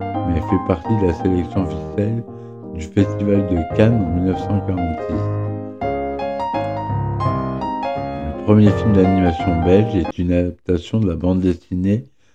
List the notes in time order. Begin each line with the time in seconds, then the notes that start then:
0.01 F5
0.14 G#2 C4 C5 D#5 G5
0.43 A#5
0.48 G#3 C4 D#4 G5 G#5 C6
0.70 G#5
0.85 A#2 G3 A#3 D#4 D#5 G5 A#5
1.13 G#5
1.19 A#2 G#3 B3 D4 G5
1.52 D#2 D#5 F5
1.57 G3 G4 A#4
1.92 G3 A#3 D#4
2.28 A#2
2.62 G3 A#3 D#4
2.98 G#1 G#2 D#4 G#4 C5
3.35 G#3 C4 D#4 G#4 C5 D#5
3.56 F5
3.70 D#1 D#2 G#4 C5 D#5
3.92 F5
4.06 F#1 F#2
4.33 A#4 D#5 G5
4.39 G1 G2
4.77 A#3 D#4 F5
4.98 G#4 C5 D#5
5.12 G#1 G#2
5.46 G#3 C4 D#4
5.81 C#2 C#3 G#4 C#5 F5
6.19 G#3 C#4 C#5 F5 G#5
6.40 A#5
6.53 G#1 G#2 C#5 F5 G#5
6.77 A#5
6.89 C#1 C#2
7.20 D#5 G#5 C6
7.25 C2 C3
7.60 G#3 C4 D#4 A#5
7.83 C#5 F5 G#5
7.95 C#2 C#3
8.33 G#3 C4 F4
8.66 F1 F2 G#4 A#4 D5
9.04 G#3 A#3 F4 A#4 D5 F5
9.26 G5
9.39 G1 G2 F5
9.62 A#4 D#5 G5
9.74 G3 A#3 D#4
10.04 C5 D#5 G#5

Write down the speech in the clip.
mais fait partie de la sélection officielle du Festival de Cannes en 1946. Le premier film d'animation belge est une adaptation de la bande dessinée